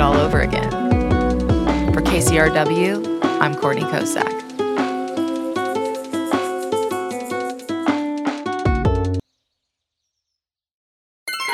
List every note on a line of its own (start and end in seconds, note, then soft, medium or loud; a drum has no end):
0.00 0.15 F#1 loud
0.00 0.90 F#3 medium
0.00 0.90 A3 medium
0.00 0.12 E4 medium
0.00 2.43 C#5 medium
0.13 0.26 F#2 loud
0.13 0.50 F#4 medium
0.13 snare loud
0.13 clap medium
0.13 closed hi-hat medium
0.24 0.33 F#1 loud
0.24 closed hi-hat medium
0.33 0.70 E1 loud
0.33 kick medium
0.43 closed hi-hat medium
0.53 0.71 A4 medium
0.53 closed hi-hat medium
0.63 closed hi-hat medium
0.71 0.90 F#4 medium
0.71 closed hi-hat medium
0.91 1.10 B1 loud
0.91 2.45 D3 medium
0.91 1.09 B3 medium
0.91 2.45 B3 medium
0.91 kick loud
0.91 closed hi-hat medium
1.01 closed hi-hat medium
1.11 1.48 B1 loud
1.11 1.29 F#4 medium
1.11 kick loud
1.11 closed hi-hat medium
1.21 closed hi-hat medium
1.30 closed hi-hat medium
1.40 closed hi-hat medium
1.49 1.86 B1 loud
1.49 1.68 E4 medium
1.49 kick loud
1.49 open hi-hat medium
1.68 2.23 D4 loud
1.68 snare loud
1.68 clap medium
1.68 closed hi-hat medium
1.79 closed hi-hat medium
1.88 2.19 B1 loud
1.88 kick medium
1.98 closed hi-hat medium
2.07 snare loud
2.07 clap medium
2.07 closed hi-hat medium
2.18 2.26 B2 loud
2.18 closed hi-hat medium
2.26 2.45 B1 loud
2.26 2.44 F#4 medium
2.26 kick medium
2.26 closed hi-hat soft
2.33 closed hi-hat medium
2.40 closed hi-hat medium
2.46 2.64 F#4 medium
2.46 closed hi-hat medium
2.56 closed hi-hat medium
2.65 2.83 A4 medium
2.65 closed hi-hat medium
2.76 closed hi-hat medium
2.85 closed hi-hat medium
2.95 closed hi-hat medium
3.04 3.22 E4 medium
3.04 closed hi-hat medium
3.23 3.60 F#4 medium
3.23 snare loud
3.23 clap medium
3.23 closed hi-hat medium
3.34 closed hi-hat medium
3.53 closed hi-hat medium
3.62 3.80 A4 medium
3.62 closed hi-hat medium
3.73 closed hi-hat medium
3.81 4.00 F#4 medium
3.81 closed hi-hat medium
4.00 4.19 E4 medium
4.00 closed hi-hat medium
4.11 closed hi-hat medium
4.20 4.38 A4 medium
4.20 closed hi-hat medium
4.31 closed hi-hat medium
4.40 closed hi-hat medium
4.50 closed hi-hat medium
4.59 4.77 G#4 medium
4.59 closed hi-hat medium
4.78 5.15 F#4 medium
4.78 snare loud
4.78 clap medium
4.78 closed hi-hat medium
4.89 closed hi-hat medium
5.08 closed hi-hat medium
5.17 5.53 E4 medium
5.17 closed hi-hat medium
5.28 closed hi-hat medium
5.36 closed hi-hat medium
5.56 5.74 F#4 medium
5.56 closed hi-hat medium
5.65 closed hi-hat medium
5.75 5.93 A4 medium
5.75 closed hi-hat medium
5.85 closed hi-hat medium
5.95 closed hi-hat medium
6.04 closed hi-hat medium
6.13 6.32 E4 medium
6.13 closed hi-hat medium
6.33 6.70 F#4 medium
6.33 snare loud
6.33 clap medium
6.33 closed hi-hat medium
6.43 closed hi-hat medium
6.63 closed hi-hat medium
6.72 6.90 A4 medium
6.72 closed hi-hat medium
6.83 closed hi-hat medium
6.91 7.09 F#4 medium
6.91 closed hi-hat medium
7.10 7.29 B3 medium
7.10 closed hi-hat medium
7.20 closed hi-hat medium
7.30 7.48 F#4 medium
7.30 closed hi-hat medium
7.40 closed hi-hat medium
7.50 closed hi-hat medium
7.59 closed hi-hat medium
7.69 7.87 E4 medium
7.69 closed hi-hat medium
7.88 8.43 D4 medium
7.88 snare loud
7.88 clap medium
7.88 closed hi-hat medium
7.98 closed hi-hat medium
8.18 closed hi-hat medium
8.26 snare medium
8.26 clap medium
8.26 closed hi-hat medium
8.38 closed hi-hat medium
8.46 8.64 F#4 medium
8.46 closed hi-hat soft
8.53 closed hi-hat medium
8.59 closed hi-hat medium
8.65 8.84 F#1 loud
8.65 8.83 F#4 medium
8.65 kick loud
8.65 closed hi-hat medium
8.75 closed hi-hat medium
8.85 9.20 F#2 loud
8.85 9.03 A4 medium
8.85 kick medium
8.85 closed hi-hat medium
8.95 closed hi-hat medium
9.05 closed hi-hat medium
9.14 closed hi-hat medium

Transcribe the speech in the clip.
all over again. For KCRW, I'm Courtney Kocak.